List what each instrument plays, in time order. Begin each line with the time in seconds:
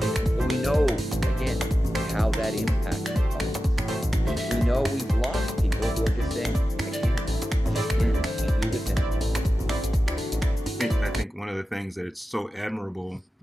Already playing: analog synth pad C3 E3 G3 A3 E4
0.01 kalimba E3, synth keys A3 G4 C5, pan flute A4, open hi-hat, djembe tone
0.16 analog synth bass A1, finger snap, kick, closed hi-hat, cabasa
0.26 kalimba E4, kick, closed hi-hat, djembe tone, cabasa
0.40 analog synth bass D2, synth keys A3 G4 C5, kalimba D4, cabasa
0.50 kalimba A4, pan flute C5, finger snap, open hi-hat, djembe tone
0.64 analog synth bass A1, closed hi-hat, cabasa
0.74 synth keys A3 G4 C5, kick, closed hi-hat, djembe tone, cabasa
0.88 analog synth bass A2, finger snap, djembe slap, cabasa
0.98 kalimba E4, open hi-hat, djembe tone, djembe bass
1.11 analog synth bass A1, closed hi-hat, djembe slap, cabasa
1.22 synth keys A3 G4 C5, finger snap, kick, closed hi-hat, djembe tone, cabasa
1.36 analog synth bass A1, synth keys A3 G4 C5, cabasa
1.47 kalimba A4, open hi-hat, djembe tone
1.61 finger snap, closed hi-hat, djembe slap, cabasa
1.70 analog synth bass A1, kalimba A3, analog synth pad F#4, kick, closed hi-hat, djembe tone, cabasa
1.84 kalimba E3, djembe bass, cabasa
1.95 kalimba E3, synth keys A3 G4 C5, finger snap, open hi-hat, djembe tone
2.09 analog synth bass A1, closed hi-hat, cabasa
2.19 kalimba E4, kick, closed hi-hat, djembe tone, cabasa
2.33 analog synth bass D2, synth keys A3 G4 C5, kalimba D4, finger snap, cabasa
2.43 kalimba A4, open hi-hat, djembe tone
2.57 analog synth bass A1, closed hi-hat, cabasa
2.67 synth keys A3 G4 C5, finger snap, kick, closed hi-hat, djembe tone, cabasa
2.82 cabasa
2.91 kalimba E4, open hi-hat, djembe tone, djembe bass
3.06 pan flute D5, finger snap, closed hi-hat, cabasa
3.16 synth keys A3 G4 C5, kick, closed hi-hat, djembe tone, cabasa
3.30 synth keys A3 G4 C5, cabasa
3.40 analog synth bass A1, kalimba A4, finger snap, open hi-hat, djembe tone
3.54 closed hi-hat, djembe slap, cabasa
3.64 kalimba A3, kick, closed hi-hat, djembe tone, cabasa
3.78 analog synth bass A2, kalimba E3, finger snap, djembe slap, djembe bass, cabasa
3.88 kalimba E3, synth keys A3 G4 C5, open hi-hat, djembe tone
4.03 analog synth bass A1, kick, closed hi-hat, cabasa
4.12 kalimba E4, finger snap, kick, closed hi-hat, djembe tone, cabasa
4.27 analog synth bass D2, synth keys A3 G4 C5, kalimba D4, pan flute E5, cabasa
4.36 kalimba A4, pan flute E5, open hi-hat, djembe tone
4.51 analog synth bass A1, finger snap, closed hi-hat, cabasa
4.61 synth keys A3 G4 C5, kick, closed hi-hat, djembe tone, cabasa
4.75 analog synth bass A2, djembe slap, cabasa
4.85 kalimba E4, finger snap, open hi-hat, djembe tone, djembe bass
5.00 closed hi-hat, djembe slap, cabasa
5.09 synth keys A3 G4 C5, kick, closed hi-hat, djembe tone, cabasa
5.24 finger snap, cabasa
5.34 analog synth bass A1, synth keys A3 G4 C5, kalimba A4, open hi-hat, djembe tone
5.48 closed hi-hat, djembe slap, cabasa
5.58 analog synth bass A1, analog synth pad D3 C4 E4, kalimba A3, kick, closed hi-hat, djembe tone, cabasa
5.72 kalimba E3, finger snap, djembe bass, cabasa
5.82 kalimba E3, synth keys C4 E4 D5, open hi-hat, djembe tone
5.96 analog synth bass A1, closed hi-hat, cabasa
6.06 kalimba E4, finger snap, kick, closed hi-hat, djembe tone, cabasa
6.20 analog synth bass D2, synth keys C4 E4 D5, kalimba D4, cabasa
6.31 kalimba A4, open hi-hat, djembe tone
6.45 analog synth bass A1, finger snap, closed hi-hat, cabasa
6.55 synth keys C4 E4 D5, kick, closed hi-hat, djembe tone, cabasa
6.70 cabasa
6.79 kalimba E4, finger snap, open hi-hat, djembe tone, djembe bass
6.93 pan flute D5, closed hi-hat, cabasa
7.03 synth keys C4 E4 D5, kick, closed hi-hat, djembe tone, cabasa
7.17 synth keys C4 E4 D5, finger snap, cabasa
7.27 analog synth bass A1, kalimba A4, open hi-hat, djembe tone
7.42 closed hi-hat, djembe slap, cabasa
7.52 kalimba A3, finger snap, kick, closed hi-hat, djembe tone, cabasa
7.66 analog synth bass A2, kalimba E3, djembe slap, djembe bass, cabasa
7.75 kalimba E3, synth keys C4 E4 D5, pan flute A4, open hi-hat, djembe tone
7.90 analog synth bass A1, finger snap, kick, closed hi-hat, cabasa
8.00 kalimba E4, kick, closed hi-hat, djembe tone, cabasa
8.14 analog synth bass D2, synth keys C4 E4 D5, kalimba D4, cabasa
8.24 kalimba A4, pan flute C5, finger snap, open hi-hat, djembe tone
8.38 analog synth bass A1, closed hi-hat, cabasa
8.48 synth keys C4 E4 D5, kick, closed hi-hat, djembe tone, cabasa
8.62 analog synth bass A2, finger snap, djembe slap, cabasa
8.72 kalimba E4, open hi-hat, djembe tone, djembe bass
8.86 analog synth bass A1, closed hi-hat, djembe slap, cabasa
8.96 synth keys C4 E4 D5, finger snap, kick, closed hi-hat, djembe tone, cabasa
9.11 analog synth bass A1, synth keys C4 E4 D5, cabasa
9.20 kalimba A4, open hi-hat, djembe tone
9.35 finger snap, closed hi-hat, djembe slap, cabasa
9.45 analog synth bass A1, kalimba A3, analog synth pad F#4, kick, closed hi-hat, djembe tone, cabasa
9.59 kalimba E3, djembe bass, cabasa
9.69 kalimba E3, synth keys C4 E4 D5, finger snap, open hi-hat, djembe tone
9.83 analog synth bass A1, closed hi-hat, cabasa
9.93 kalimba E4, kick, closed hi-hat, djembe tone, cabasa
10.08 analog synth bass D2, synth keys C4 E4 D5, kalimba D4, finger snap, cabasa
10.17 kalimba A4, open hi-hat, djembe tone
10.32 analog synth bass A1, closed hi-hat, cabasa
10.42 synth keys C4 E4 D5, finger snap, kick, closed hi-hat, djembe tone, cabasa
10.57 cabasa
10.66 kalimba E4, open hi-hat, djembe tone, djembe bass
10.80 pan flute D5, finger snap, closed hi-hat, cabasa
10.90 synth keys C4 E4 D5, kick, closed hi-hat, djembe tone, cabasa
11.04 synth keys C4 E4 D5, cabasa
11.14 analog synth bass A1, kalimba A4, finger snap, open hi-hat, djembe tone